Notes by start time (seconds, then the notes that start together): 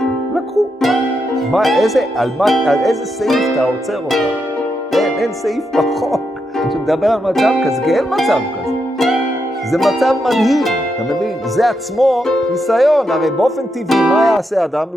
0.00 C4 E4 G4 A4
0.81 C4 E4 G4 A#4 E5 G5
1.28 C4 E4 A#4
1.44 F5
1.62 C4 E4 G4 A#4 A5
1.66 E5
2.26 G5
2.45 C4 E4 G4 A#4 E5 G5
3.25 C4 E4 G4 A#4
3.30 C5 E5
4.09 D4 F4 G4 A#4 D5
4.56 D4 F4 A#4
4.91 D4 F4 G4 A#4 D5 F5
5.73 D4 F4 G4 A#4
6.54 D4 F4 G4 A#4
7.35 C4 F4 G4 A#4 C5 G5
7.82 C4 F4 A#4
8.15 C4 F4 G4 A#4 F5 A5
8.63 C4 F4 A#4
8.98 C4 E4 G4 A#4 E5 G5
9.62 F5
9.78 C4 E4 G4 A#4 G5
9.83 A#5
10.27 C4 E4 A#4 E5
10.32 G5
10.61 F4 A4 C5
10.65 C5 F5
11.09 F4 C5
11.42 F4 A4 C5
12.25 F4 A4 C5
13.07 E4 F4 A4 C5
13.89 C4 E4 G4 A#4